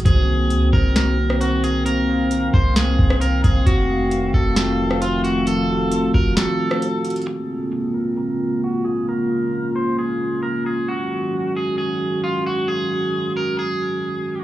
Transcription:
Already playing: D#3 F#4
0.05 C2 A#3 C4 G#4 C5, kick, closed hi-hat
0.50 C#2, closed hi-hat
0.73 C2 A#4 C5, kick
0.96 A#4, snare, closed hi-hat
1.18 C4
1.30 cross-stick
1.40 F#4 C5, closed hi-hat
1.64 G#4 A#4, closed hi-hat
1.86 C4 A#4 F5, closed hi-hat
2.09 C5
2.31 A#4, closed hi-hat
2.54 C2 C4 C5, kick
2.76 G#4 C5, snare, closed hi-hat
2.99 C2, kick
3.10 cross-stick
3.21 A#4, closed hi-hat
3.44 C2 G#4 C5, kick, closed hi-hat
3.66 F1 D#3 A3 F#4, kick, closed hi-hat
4.11 closed hi-hat
4.34 F1 F#4 A4, kick
4.56 F4 A4, snare, closed hi-hat
4.79 F3
4.91 cross-stick
5.01 F4 F#4, closed hi-hat
5.24 F4 F#4, closed hi-hat
5.46 F3 A4, closed hi-hat
5.69 F#4
5.92 F4, closed hi-hat
6.14 F1 F3 A#4, kick
6.37 F#4 A4, snare, closed hi-hat
6.71 cross-stick
6.82 closed hi-hat
7.05 F#4, closed hi-hat
7.10 closed hi-hat
7.16 closed hi-hat
7.22 closed hi-hat
7.27 C#3 G#3 A#3 C4 F4 G#4
7.94 A#4
8.18 A#4
8.64 F#4
8.85 G#4
9.08 C#4 A#4
9.76 C5
9.99 G#4
10.43 A#4
10.66 G#4
10.88 D#3 F#3 G#3 F#4
11.56 G#4
11.78 G#4
12.24 F4
12.46 F#4
12.68 G#4
13.37 A#4
13.59 G#4

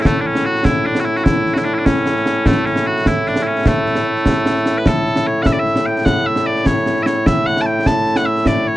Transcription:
Already playing: A2 A3 E4
0.02 E4, concert bass drum, snare
0.06 A3
0.21 D4
0.26 C#4
0.35 snare
0.45 F#4
0.55 snare
0.65 E4, concert bass drum, snare
0.86 D4
0.95 snare
1.00 F#4
1.05 E4
1.16 F#4, snare
1.24 E4, concert bass drum, snare
1.46 snare
1.54 F#4, snare
1.58 E4
1.65 D4
1.74 E4
1.78 D4
1.85 C#4, concert bass drum, snare
1.96 snare
2.06 snare
2.16 snare
2.26 snare
2.46 A3, concert bass drum, snare
2.66 C#4, snare
2.76 snare
2.86 F#4
2.96 snare
3.06 E4, concert bass drum, snare
3.26 D4, snare
3.36 snare
3.43 E4
3.47 C#4
3.56 snare
3.66 A3, concert bass drum, snare
3.86 snare
3.95 snare
4.16 snare
4.26 concert bass drum, snare
4.36 snare
4.46 snare
4.56 snare
4.66 snare
4.78 B4
4.86 A4, concert bass drum, snare
5.06 snare
5.16 snare
5.27 C#5
5.42 F#5, concert bass drum, snare
5.46 E5
5.53 D5
5.59 E5
5.65 snare
5.76 snare
5.86 G5
5.96 snare
6.05 F#5, concert bass drum, snare
6.26 E5
6.36 snare
6.46 D5
6.56 snare
6.66 C#5, concert bass drum, snare
6.76 snare
6.86 snare
6.96 snare
7.03 C#5 E5, snare
7.26 E5, concert bass drum, snare
7.46 F#5, snare
7.57 snare
7.61 A5
7.66 G5
7.86 A5, concert bass drum, snare
8.06 snare
8.16 F#5, snare
8.26 E5
8.36 snare
8.46 D5, concert bass drum, snare
8.67 C#5

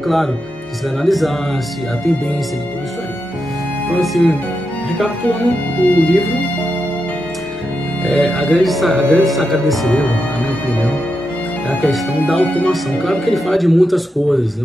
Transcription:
Already playing: G#2
0.00 D#3 F4 G#4 C#5 D#5
1.12 C#2 F3 F5
2.23 F4 G#4 C#5
2.77 F#3 F#5
3.32 C#2 G#3 G#5
4.41 F#3 F#4 A#4 C5 F#5
4.69 A#3 A#5
4.96 G#3 G#5
5.23 F#3 F#5
5.50 C#2 F3 F5
6.57 F4 A4 D#5
7.08 D#3 D#5
7.60 C#2 F3 F5
8.66 C#3 F4 A4 C#5 D#5
9.72 A#1 D#3 D#5
10.76 F4 A#4 C#5
11.29 F3 F5
11.56 G#3 G#5
11.82 F#2 F#3 F#5
12.09 G#3 G#5
12.37 F#3 F#5
12.64 D#3 D#5
12.91 F3 D#4 A#4 C#5 F5
13.01 F#5
13.08 F5
13.17 F#5
13.24 F5
13.33 F#5
13.40 F5
13.48 F#5

